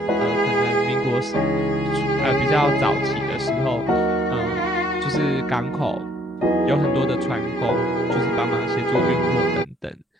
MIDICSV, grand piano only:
0, 0, Header, 1, 2, 480
1, 0, Start_track
1, 0, Tempo, 847458
1, 753, Time_signature, 6, 3, 24, 8
1, 5466, End_track
2, 0, Start_track
2, 0, Title_t, "Grand piano"
2, 0, Program_c, 0, 0
2, 0, Control_c, 0, 64, 127
2, 0, Note_on_c, 0, 40, 54
2, 0, Note_on_c, 0, 52, 58
2, 0, Note_on_c, 0, 56, 69
2, 0, Note_on_c, 0, 59, 55
2, 0, Note_on_c, 0, 64, 64
2, 0, Note_on_c, 0, 66, 69
2, 0, Note_on_c, 0, 68, 51
2, 0, Note_on_c, 0, 70, 54
2, 0, Note_on_c, 0, 71, 82
2, 45, Note_off_c, 0, 56, 0
2, 45, Note_on_c, 0, 56, 72
2, 47, Note_off_c, 0, 66, 0
2, 47, Note_on_c, 0, 66, 73
2, 48, Note_off_c, 0, 64, 0
2, 48, Note_on_c, 0, 64, 69
2, 50, Note_off_c, 0, 71, 0
2, 50, Note_on_c, 0, 71, 80
2, 708, Note_off_c, 0, 56, 0
2, 709, Note_off_c, 0, 64, 0
2, 709, Note_off_c, 0, 66, 0
2, 710, Note_off_c, 0, 71, 0
2, 732, Note_off_c, 0, 40, 0
2, 732, Note_off_c, 0, 52, 0
2, 759, Note_on_c, 0, 61, 68
2, 760, Control_c, 0, 64, 0
2, 760, Note_on_c, 0, 56, 72
2, 761, Note_on_c, 0, 37, 62
2, 761, Note_on_c, 0, 49, 60
2, 762, Note_on_c, 0, 52, 68
2, 763, Note_off_c, 0, 59, 0
2, 763, Note_off_c, 0, 68, 0
2, 764, Note_off_c, 0, 70, 0
2, 764, Note_on_c, 0, 73, 80
2, 769, Note_on_c, 0, 75, 86
2, 771, Note_on_c, 0, 63, 62
2, 774, Note_on_c, 0, 68, 61
2, 870, Control_c, 0, 64, 127
2, 1217, Note_off_c, 0, 75, 0
2, 1218, Note_off_c, 0, 63, 0
2, 1220, Note_off_c, 0, 68, 0
2, 1230, Note_off_c, 0, 73, 0
2, 1232, Note_off_c, 0, 61, 0
2, 1239, Note_on_c, 0, 73, 82
2, 1241, Note_on_c, 0, 61, 64
2, 1423, Note_off_c, 0, 56, 0
2, 1424, Note_off_c, 0, 52, 0
2, 1459, Note_off_c, 0, 61, 0
2, 1473, Note_off_c, 0, 73, 0
2, 1478, Note_on_c, 0, 56, 63
2, 1480, Note_on_c, 0, 61, 59
2, 1481, Note_on_c, 0, 64, 59
2, 1482, Note_on_c, 0, 73, 78
2, 1961, Note_off_c, 0, 64, 0
2, 1966, Note_on_c, 0, 76, 78
2, 1969, Note_off_c, 0, 73, 0
2, 1969, Note_on_c, 0, 64, 62
2, 2141, Note_off_c, 0, 56, 0
2, 2142, Note_off_c, 0, 61, 0
2, 2169, Note_off_c, 0, 49, 0
2, 2170, Note_off_c, 0, 37, 0
2, 2181, Note_off_c, 0, 76, 0
2, 2182, Note_off_c, 0, 64, 0
2, 2197, Control_c, 0, 64, 0
2, 2197, Note_on_c, 0, 39, 60
2, 2197, Note_on_c, 0, 51, 58
2, 2198, Note_on_c, 0, 54, 74
2, 2199, Note_on_c, 0, 58, 66
2, 2199, Note_on_c, 0, 63, 67
2, 2201, Note_on_c, 0, 70, 80
2, 2202, Note_on_c, 0, 78, 86
2, 2206, Note_on_c, 0, 66, 64
2, 2209, Note_on_c, 0, 75, 63
2, 2293, Control_c, 0, 64, 127
2, 2862, Note_off_c, 0, 54, 0
2, 2862, Note_off_c, 0, 58, 0
2, 2862, Note_off_c, 0, 63, 0
2, 2863, Note_off_c, 0, 70, 0
2, 2894, Note_off_c, 0, 66, 0
2, 2896, Note_off_c, 0, 75, 0
2, 2907, Note_on_c, 0, 54, 60
2, 2908, Note_on_c, 0, 58, 55
2, 2911, Note_on_c, 0, 63, 54
2, 2915, Note_on_c, 0, 70, 68
2, 2920, Note_on_c, 0, 66, 55
2, 2936, Note_off_c, 0, 78, 0
2, 3579, Note_off_c, 0, 54, 0
2, 3580, Note_off_c, 0, 58, 0
2, 3581, Note_off_c, 0, 63, 0
2, 3583, Note_off_c, 0, 70, 0
2, 3612, Note_off_c, 0, 39, 0
2, 3612, Note_off_c, 0, 51, 0
2, 3614, Note_off_c, 0, 66, 0
2, 3632, Note_on_c, 0, 75, 87
2, 3636, Note_on_c, 0, 54, 71
2, 3639, Control_c, 0, 64, 0
2, 3639, Note_on_c, 0, 59, 67
2, 3639, Note_on_c, 0, 63, 61
2, 3640, Note_on_c, 0, 66, 62
2, 3641, Note_on_c, 0, 68, 78
2, 3642, Note_on_c, 0, 40, 55
2, 3642, Note_on_c, 0, 52, 65
2, 3752, Control_c, 0, 64, 127
2, 3859, Note_off_c, 0, 63, 0
2, 3860, Note_off_c, 0, 66, 0
2, 3873, Note_on_c, 0, 73, 90
2, 3875, Note_off_c, 0, 68, 0
2, 3880, Note_off_c, 0, 75, 0
2, 3882, Note_on_c, 0, 61, 56
2, 3883, Note_on_c, 0, 68, 56
2, 4297, Note_off_c, 0, 61, 0
2, 4297, Note_off_c, 0, 68, 0
2, 4305, Note_off_c, 0, 54, 0
2, 4307, Note_off_c, 0, 59, 0
2, 4308, Note_off_c, 0, 52, 0
2, 4314, Note_on_c, 0, 70, 63
2, 4328, Note_off_c, 0, 73, 0
2, 4354, Note_off_c, 0, 70, 0
2, 4355, Note_on_c, 0, 71, 82
2, 4362, Note_on_c, 0, 54, 61
2, 4363, Note_on_c, 0, 47, 56
2, 4363, Note_on_c, 0, 64, 59
2, 4365, Note_on_c, 0, 68, 66
2, 4370, Note_on_c, 0, 59, 61
2, 4587, Note_off_c, 0, 59, 0
2, 4587, Note_on_c, 0, 70, 95
2, 4596, Note_on_c, 0, 66, 60
2, 4599, Note_on_c, 0, 58, 56
2, 4603, Note_off_c, 0, 71, 0
2, 5030, Note_off_c, 0, 47, 0
2, 5030, Note_off_c, 0, 54, 0
2, 5030, Note_off_c, 0, 64, 0
2, 5032, Note_off_c, 0, 68, 0
2, 5055, Note_off_c, 0, 66, 0
2, 5057, Note_off_c, 0, 58, 0
2, 5060, Note_off_c, 0, 40, 0
2, 5070, Note_on_c, 0, 71, 92
2, 5081, Note_on_c, 0, 59, 63
2, 5081, Note_on_c, 0, 68, 59
2, 5082, Note_on_c, 0, 54, 73
2, 5083, Note_on_c, 0, 66, 63
2, 5084, Note_on_c, 0, 40, 58
2, 5084, Note_on_c, 0, 64, 69
2, 5088, Note_off_c, 0, 70, 0
2, 5466, Note_off_c, 0, 40, 0
2, 5466, Note_off_c, 0, 54, 0
2, 5466, Note_off_c, 0, 59, 0
2, 5466, Note_off_c, 0, 64, 0
2, 5466, Note_off_c, 0, 66, 0
2, 5466, Note_off_c, 0, 68, 0
2, 5466, Note_off_c, 0, 71, 0
2, 5466, End_track
0, 0, End_of_file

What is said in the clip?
呃可能民国时初呃比较早期的时候，呃就是港口有很多的船工，就是帮忙协助运货等等，